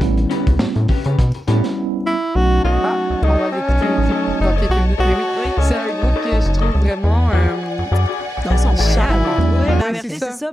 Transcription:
0.01 analog synth bass A1, tine electric piano G3 B3 C#4 E4, kick, closed hi-hat
0.17 closed hi-hat
0.30 clean electric guitar C#4 G4 B4, closed hi-hat
0.47 analog synth bass C#2, kick, closed hi-hat
0.59 analog synth bass A2, muted clean electric guitar stroke, snare
0.75 analog synth bass A2, muted clean electric guitar stroke, closed hi-hat
0.88 clean electric guitar C#4 G4 B4, kick, open hi-hat
1.04 analog synth bass C#3, clean electric guitar C#4 G4 B4, closed hi-hat
1.19 analog synth bass B2, muted clean electric guitar stroke, kick, closed hi-hat
1.34 muted clean electric guitar stroke, closed hi-hat
1.47 analog synth bass A2, tine electric piano G3 B3 C#4 E4, clean electric guitar C#4 G4 B4, closed hi-hat
1.64 muted clean electric guitar stroke, snare, closed hi-hat
2.06 tenor saxophone E4
2.35 analog synth bass B1, tine electric piano F#3 A3 C#4 D#4, tenor saxophone F#4, string section C#5 D#5 A5
2.64 analog synth bass B1, tenor saxophone F#4, clean electric guitar A4 C#5 D#5
2.95 muted clean electric guitar stroke
3.10 analog synth bass C#2, muted clean electric guitar stroke
3.22 analog synth bass C#2, tenor saxophone D#4, clean electric guitar A4 C#5 D#5
3.39 clean electric guitar A4 C#5 D#5
3.52 tenor saxophone C#4, muted clean electric guitar stroke
3.68 analog synth bass B1, muted clean electric guitar stroke
3.81 tine electric piano F#3 A3 C#4 D4, clean electric guitar A4 C#5 D#5
3.89 tine electric piano D#4
3.97 analog synth bass A1, muted clean electric guitar stroke
4.10 clean electric guitar A4 C#5 D#5
4.28 analog synth bass F#1
4.40 analog synth bass F#1, tenor saxophone D#4, muted clean electric guitar stroke
4.56 clean electric guitar A4 C#5 D#5
4.69 analog synth bass B1, tenor saxophone F#4
4.98 analog synth bass B1, tenor saxophone F#4, clean electric guitar A4 C#5 D#5
5.29 muted clean electric guitar stroke
5.44 analog synth bass C#2, muted clean electric guitar stroke
5.57 analog synth bass C#2, tenor saxophone C#4, clean electric guitar A4 C#5 D#5
5.73 clean electric guitar A4 C#5 D#5
5.86 tenor saxophone D#4, muted clean electric guitar stroke
6.02 analog synth bass B1, muted clean electric guitar stroke
6.16 clean electric guitar A4 C#5 D#5
6.32 analog synth bass A1, muted clean electric guitar stroke
6.45 analog synth bass F#1, muted clean electric guitar stroke
6.62 clean electric guitar A4 C#5 D#5
6.75 analog synth bass C#2, muted clean electric guitar stroke
6.91 muted clean electric guitar stroke
7.04 analog synth bass E2, string section D5 F#5 G#5
7.33 analog synth bass E2, clean electric guitar F#4 G#4 D5
7.63 muted clean electric guitar stroke
7.79 analog synth bass F#2, muted clean electric guitar stroke
7.92 analog synth bass F#2, clean electric guitar F#4 G#4 D5
8.08 clean electric guitar F#4 G#4 D5
8.20 muted clean electric guitar stroke
8.37 analog synth bass B1, muted clean electric guitar stroke
8.50 analog synth bass B1, clean electric guitar F#4 G#4 D5
8.66 muted clean electric guitar stroke
8.79 analog synth bass A1, clean electric guitar F#4 G#4 D5
9.08 analog synth bass G#1, tenor saxophone E4, muted clean electric guitar stroke
9.25 clean electric guitar F#4 G#4 D5
9.38 analog synth bass E2, tine electric piano F#3 G#3 B3 D4, string section E5
9.67 analog synth bass E2, clean electric guitar F#4 G#4 D5, tenor saxophone F#4

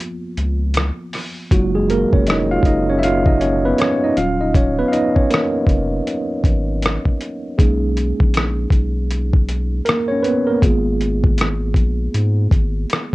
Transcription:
Already playing: tine electric piano F3 A#3 B3 F4
0.00 closed hi-hat
0.37 sub bass C#2, closed hi-hat
0.74 cross-stick, closed hi-hat
1.13 cross-stick, open hi-hat
1.51 sub bass F#1, tine electric piano F#3 G#3 A#3 D#4 F4 F#4, kick, closed hi-hat
1.75 tine electric piano G#3 G#4
1.90 tine electric piano A#3 A#4, closed hi-hat
2.13 sub bass F1, tine electric piano C#4 C#5, kick
2.27 tine electric piano D#4 D#5, cross-stick, closed hi-hat
2.51 tine electric piano F4 F5
2.63 sub bass F#1, tine electric piano D#5, kick, closed hi-hat
2.68 tine electric piano D#4
2.90 tine electric piano C#4 C#5
2.99 tine electric piano E5
3.03 tine electric piano F4 F5, closed hi-hat
3.26 tine electric piano D#4 D#5, kick
3.41 tine electric piano C#4 C#5, closed hi-hat
3.65 tine electric piano B3 B4
3.78 tine electric piano C#4 C#5, cross-stick, closed hi-hat
4.04 tine electric piano D#4 D#5
4.17 sub bass D#1, tine electric piano F#3 C#4 F4 F5, closed hi-hat
4.41 tine electric piano D#4 D#5
4.55 tine electric piano C#4 C#5, kick, closed hi-hat
4.79 tine electric piano B3 B4
4.89 tine electric piano F5
4.93 tine electric piano D#4 D#5, closed hi-hat
5.16 tine electric piano C#4 C#5, kick
5.30 tine electric piano A#3 A#4, cross-stick, closed hi-hat
5.67 sub bass F1, kick, closed hi-hat
6.07 closed hi-hat
6.44 sub bass G#1, kick, closed hi-hat
6.82 cross-stick, closed hi-hat
7.05 kick
7.21 closed hi-hat
7.58 sub bass B1, tine electric piano G#3 A#3 C#4 D#4 G#4, kick, closed hi-hat
7.97 closed hi-hat
8.20 sub bass A#1, kick
8.34 cross-stick, closed hi-hat
8.70 sub bass B1, kick, closed hi-hat
9.11 closed hi-hat
9.33 kick
9.49 closed hi-hat
9.85 tine electric piano A#3 A#4, cross-stick, closed hi-hat
10.08 tine electric piano C#4 C#5
10.23 tine electric piano B4, closed hi-hat
10.27 tine electric piano B3
10.47 tine electric piano A#3 A#4
10.62 sub bass G#1, tine electric piano G#3 A#3 B3 F4 G#4, kick, closed hi-hat
11.01 closed hi-hat
11.24 kick
11.38 cross-stick, closed hi-hat
11.74 sub bass A#1, kick, closed hi-hat
12.14 sub bass G#2, closed hi-hat
12.51 sub bass G#1, kick, closed hi-hat
12.90 cross-stick, closed hi-hat

